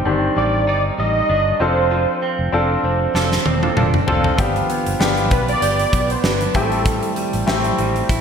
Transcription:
Already playing: G3 C4 D4 D#4 G4
0.05 G1 D#3 C4 D4 G4
0.36 A1 G3 D5
0.67 G1 D#4 D5
0.98 A1 G3 D#5
1.29 G1 D4
1.60 F1 F3 C4 D4 F4 A4 C5
1.91 F3
2.22 C4
2.39 F1
2.52 F1 C4 D4 F4 A4
2.84 F1 C4
3.14 F1 D4 F4 A4, snare
3.32 snare
3.46 E1 C4, high tom
3.63 D4 F4 A4, high tom
3.77 F1 D4 F4 A4, mid tom
3.94 mid tom
4.07 F1 C4 D4 F4 A4, floor tom
4.24 floor tom
4.38 G1 F3 B3 D4 F4 G4, kick, closed hi-hat
4.56 closed hi-hat
4.70 B3, closed hi-hat
4.86 G1, closed hi-hat
5.00 G1 B3 D4 F4 G4, snare
5.17 closed hi-hat
5.31 B1 B3 B4, kick, closed hi-hat
5.48 D5, closed hi-hat
5.62 G1 G4, closed hi-hat
5.79 closed hi-hat
5.93 B1 B3, kick, closed hi-hat
6.10 C5, closed hi-hat
6.24 G1 D4 B4, snare
6.41 closed hi-hat
6.54 A1 G3 A3 C4 E4 G4 A4, kick, closed hi-hat
6.72 closed hi-hat
6.86 G3, kick, closed hi-hat
7.03 closed hi-hat
7.16 G3, closed hi-hat
7.33 A1, closed hi-hat
7.47 A3 C4 E4 G4, snare
7.64 closed hi-hat
7.78 A1 G3, closed hi-hat
7.96 closed hi-hat
8.09 A1 E4, kick, closed hi-hat

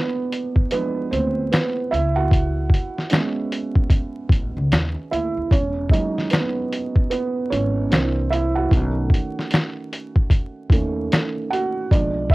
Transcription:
Already playing: F3 G#3 B3 D4 B4 D5
0.32 closed hi-hat
0.56 kick
0.71 F3 G#3 B3 D4 B4, closed hi-hat
1.11 D2 C4 C5, closed hi-hat
1.52 B3 B4, finger snap, snare, closed hi-hat
1.91 C#2 E4 E5, closed hi-hat
2.16 F#4 F#5
2.31 kick, closed hi-hat
2.70 kick
2.74 closed hi-hat
2.98 snare
3.10 G#3 B3 C#4, snare, closed hi-hat
3.14 finger snap
3.52 closed hi-hat
3.75 kick
3.90 kick, closed hi-hat
4.29 A1, kick, closed hi-hat
4.57 C#2
4.72 D#2, finger snap, snare, closed hi-hat
5.11 D2 E4 E5, closed hi-hat
5.37 D#2
5.51 E1 C#4 C#5, kick, closed hi-hat
5.89 F#3 G#3 D#4 D#5, kick, closed hi-hat
6.18 snare
6.30 B3 B4, snare, closed hi-hat
6.35 finger snap
6.73 closed hi-hat
6.96 kick
7.10 B3 B4, closed hi-hat
7.50 G#1 C#4 C#5, closed hi-hat
7.91 C2 E3 A#3 C4 D4 C5, finger snap, snare, closed hi-hat
8.30 E4 E5, closed hi-hat
8.55 F#4 F#5
8.71 B1 D#3 A3 C#4, kick, closed hi-hat
9.10 kick
9.14 closed hi-hat
9.39 snare
9.51 snare, closed hi-hat
9.55 finger snap
9.93 closed hi-hat
10.16 kick
10.30 kick, closed hi-hat
10.70 D#2 D#3 A3 C#4, kick, closed hi-hat
11.12 finger snap, snare, closed hi-hat
11.51 F#4 F#5, closed hi-hat
11.91 B1 F3 G#3 D4 D5, kick, closed hi-hat
12.30 E5, kick

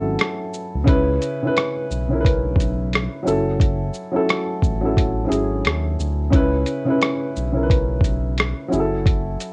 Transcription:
Already playing: G#1 F#3 C#4 E4 A4
0.19 cross-stick, closed hi-hat
0.54 shaker
0.75 D2
0.84 C#2 C#3 C#4 E4, kick, closed hi-hat
0.89 B4
1.22 closed hi-hat, shaker
1.42 C#3 C#4 E4
1.47 B4
1.57 cross-stick, closed hi-hat
1.91 B1, shaker
2.09 C#3 C#4 E4
2.13 A#4
2.20 B4
2.25 kick, closed hi-hat
2.56 B1, kick
2.60 closed hi-hat, shaker
2.93 cross-stick, closed hi-hat
3.23 F#3 C#4 E4
3.27 F#1 A4, shaker
3.60 kick, closed hi-hat
3.94 shaker
4.12 F#3 C#4 E4
4.16 A4
4.29 cross-stick, closed hi-hat
4.62 A1, kick, shaker
4.81 F#3 C#4 E4
4.86 A4
4.97 kick, closed hi-hat
5.25 F#3 C#4 E4
5.29 G#1 G#4, closed hi-hat, shaker
5.65 D#2, cross-stick, closed hi-hat
6.00 D2, shaker
6.30 C#2 C#3 C#4 E4, kick, closed hi-hat
6.35 B4
6.66 closed hi-hat, shaker
6.85 C#3 C#4 E4
6.90 B4
7.01 cross-stick, closed hi-hat
7.36 B1, shaker
7.52 C#3 C#4 E4
7.56 A#4
7.63 B4
7.70 kick, closed hi-hat
8.01 B1, kick, closed hi-hat, shaker
8.38 cross-stick, closed hi-hat
8.68 F#3 C#4 E4
8.72 F#1 G#4, shaker
8.80 A4
9.06 kick, closed hi-hat
9.40 closed hi-hat, shaker

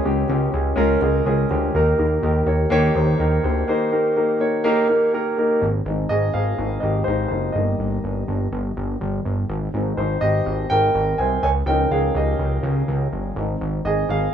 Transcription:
Already playing: C#3 G#3 C#4 F4 G4 G#4 A#4
0.03 C#2 G#3 C#4 F4 G4
0.28 C#2 G#3 C#4 F4 G4
0.52 C#2 G#3 C#4 F4 G#4
0.76 C#2 G#3 C#4 F4 A#4
1.01 C#2 G#3 C#4 F4 G#4
1.25 C#2 G#3 C#4 F4 G#4
1.50 D2 G#3 C#4 F4 G4
1.74 D#2 D#3 A#3 D#4 G4 A#4
1.98 D#2 A#3 D#4 G4 A#4
2.22 D#2 A#3 D#4 G4 A#4
2.46 D#2 A#3 D#4 G4 C#5
2.70 D#2 A#3 D#4 G4 C#5
2.94 D#2 A#3 D#4 G4 C5
3.18 D#2 A#3 D#4 G4 A#4
3.43 D2 A#3 D#4 G4 C5
3.68 D#3 A#3 D#4 G4 C5
3.91 A#3 D#4 G4 A#4
4.16 A#3 D#4 G4 A#4
4.39 A#3 D#4 G4 C#5
4.64 A#3 D#4 G4 A#4
4.88 A#3 D#4 G4 A#4
5.13 A#3 D#4 G4 A#4
5.37 A#3 D#4 G4 A#4
5.62 G#1
5.85 G#1 G#3 C4 D#4
6.09 G#1 G#4 D#5
6.34 G#1 G#4 F5
6.58 G#1 G#3 C4 D#4
6.80 G#1 G4 D#5
7.04 G#1 C5
7.08 D#4
7.28 F#1 D#4 C5
7.52 G1 G3 A#3 D#4 D#5
7.57 G4
7.79 G1
8.04 G1
8.28 G1
8.52 G1
8.77 G1
9.01 G1
9.25 G1
9.49 G#1
9.74 G#1 G#3 C4 D#4
9.97 G#1 D#4 C5
10.21 G#1 G4 D#5
10.46 G#1
10.70 G#1 A#4 G5
10.95 G#1
11.18 C2 C5 G#5
11.43 C#2 C#5 G#5
11.66 C#2 F3 C#4 D#4 A#4 G5
11.91 C#2 G#4 F5
12.15 C#2 G4 D#5
12.39 C#2
12.63 C#2
12.88 C#2
13.12 G1
13.36 G#1 G#3 C4 D#4
13.61 G#1
13.85 G#1 G#4 D#5
14.09 G#1 G#4 F5

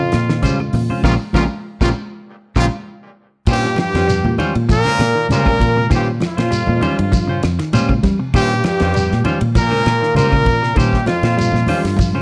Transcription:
Already playing: F2 F4
0.00 C#3
0.12 A#2, muted clean electric guitar stroke, snare, closed hi-hat, claves, shekere
0.29 D#3, snare
0.42 C#3 G3 C#4 F4 C5, kick, snare, closed hi-hat, high conga, shekere
0.59 C#3, muted clean electric guitar stroke, high conga, claves
0.73 A#2, muted clean electric guitar stroke, open hi-hat, low conga, shekere
0.90 C3 C#4 F4 C5, high conga
1.03 A#1 G2 A#2 C#3 F3 F4 G4 A#4, kick, snare, high conga, claves, shekere
1.07 F2 A#2 F4
1.33 A#1 F2 G2 A#2 C#3 F3 F4 G4 A#4, kick, snare, high conga, claves, shekere
1.81 A#1 F2 G2 A#2 C#3 F3 F4 G4 A#4, kick, snare, high conga, claves, shekere
2.56 A#1 F2 G2 A#2 C#3 F3 F4 G4 A#4, kick, snare, high conga, claves, shekere
3.46 G2 A#2 G3 C#4 F4 G4 C5, muted clean electric guitar stroke, kick, crash, claves, shekere
3.52 G4
3.65 snare
3.76 G2 F3 G4, muted clean electric guitar stroke, snare, ride bell, high conga, claves, shekere
3.81 G4
3.94 F2 C#4 F4 C5, snare, ride bell
4.08 G3, muted clean electric guitar stroke, snare, ride bell, shekere
4.24 A#2, muted clean electric guitar stroke, high conga, low conga
4.38 D#3 G3 C#4 F4 C5, ride bell, high conga, low conga, claves, shekere
4.55 A#2, muted clean electric guitar stroke, ride bell
4.69 A#2 F3 A#4, kick, ride bell, high conga, shekere
4.85 C#3 C#4 F4 C5, snare, high conga
4.99 A#2, muted clean electric guitar stroke, snare, ride bell, claves, shekere
5.15 D#3, muted clean electric guitar stroke
5.29 A#2 C#3 G3 C#4 F4 C5, snare, ride bell, high conga, shekere
5.33 A#4
5.45 C#3, kick, high conga, claves
5.59 A#2, muted clean electric guitar stroke, kick, ride bell, low conga, shekere
5.76 C3, muted clean electric guitar stroke, high conga
5.90 G2 A#2 D#3 G3 C#4 F4 C5, kick, ride bell, claves, shekere
5.95 G4
6.20 F3, muted clean electric guitar stroke, snare, ride bell, high conga, claves, shekere
6.25 F2 F4
6.37 A#2 C#4 F4 C5, snare, ride bell
6.51 G3, muted clean electric guitar stroke, ride bell, shekere
6.67 A#2, muted clean electric guitar stroke, high conga, low conga
6.81 D#3 G3 C#4 F4 C5, ride bell, high conga, low conga, claves, shekere
6.99 G2, muted clean electric guitar stroke, ride bell
7.12 F3, kick, ride bell, high conga, shekere
7.27 C#3 C#4 F4 C5
7.43 F2, muted clean electric guitar stroke, snare, ride bell, claves, shekere
7.59 D#3, muted clean electric guitar stroke, snare, ride bell
7.73 A#2 G3 C#4 F4 C5, ride bell, high conga, shekere
7.89 C#3, kick, high conga, claves
8.03 G3, muted clean electric guitar stroke, kick, snare, ride bell, low conga, shekere
8.19 C3, muted clean electric guitar stroke
8.34 G2 A#2 D#3 G3 C#4 F4 G4 C5, kick, ride bell, claves, shekere
8.64 G2 F3 G4, muted clean electric guitar stroke, snare, ride bell, high conga, claves, shekere
8.80 F2 C#4 F4 C5, snare, ride bell
8.94 G3, muted clean electric guitar stroke, ride bell, shekere
9.10 A#2, muted clean electric guitar stroke, snare, high conga
9.24 D#3 G3 C#4 F4 C5, ride bell, high conga, low conga, claves, shekere
9.41 A#2, muted clean electric guitar stroke, ride bell
9.55 A#2 F3 A#4, kick, ride bell, high conga, shekere
9.70 C#3 C#4 F4 C5, high conga
9.84 A#2, muted clean electric guitar stroke, snare, ride bell, claves
9.88 shekere
10.01 D#3, muted clean electric guitar stroke, snare
10.15 A#2 C#3 G3 F4 A#4 C5, muted clean electric guitar stroke, snare, ride bell, high conga, shekere
10.32 C#3, kick, claves
10.45 A#2, muted clean electric guitar stroke, kick, ride bell, low conga, shekere
10.62 C3, muted clean electric guitar stroke, snare
10.76 G2 A#2 D#3 G3 C#4 G4 C5, muted clean electric guitar stroke, kick, ride bell, claves, shekere
10.93 kick, snare
11.06 F2 F3 F4, muted clean electric guitar stroke, snare, ride bell, high conga, claves
11.10 shekere
11.23 A#2 F4 C5, snare, ride bell
11.37 G3, muted clean electric guitar stroke, ride bell, shekere
11.52 A#2, muted clean electric guitar stroke, snare, low conga
11.67 D#3 G3 C#4 F4 C5, open hi-hat, high conga, low conga, claves, shekere
11.83 G2, muted clean electric guitar stroke, snare, ride bell
11.96 F3, kick, ride bell, high conga, shekere
12.12 C#3 C#4 F4 C5, high conga

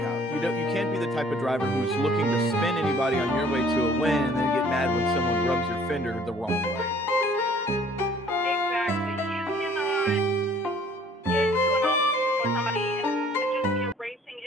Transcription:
Already playing: A#2 A#4 G5
0.01 C4
0.32 A#2 D4 A#4
0.64 D#4
0.95 F4
1.44 G4
1.60 G2 G4 G5
1.91 G#2 G#4 G#5
2.22 A#2 A#4 A#5
2.52 G#2 G#4 G#5
2.83 G2 G4 G5
3.13 F2 F4 F5
3.28 D2 D4 D5
3.43 D#2 D#4 D#5
4.04 D2 D4 D5
4.34 D2 D4 D5
4.64 F2 F4 F5
6.48 F2 G#4 G#5
6.63 C5 C6
6.78 A#4 A#5
7.08 G#4 C5 C6
7.23 G#4 G#5
7.37 A#4 A#5
7.67 C2 G#4 G#5
7.98 G4 G5
8.29 F4 G#4 F5
8.88 G2 E4 E5
9.18 E4 E5
9.47 E4 G4 G5
10.07 G#2
10.66 F4
11.25 F2 A4 A5
11.55 C5 C6
11.84 D#4 D5 D6
12.14 C5 C6
12.44 A#2 A#4 A#5
12.75 G#4 G#5
13.04 D4 A#4 A#5
13.34 C5 C6
13.64 G2 B4 B5

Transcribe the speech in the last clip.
out. You don't you can't be the type of driver who's looking to spin anybody on your way to a win and then get mad when someone rubs your fender the wrong way. Exactly. You cannot get into an altercation with somebody and just be a racing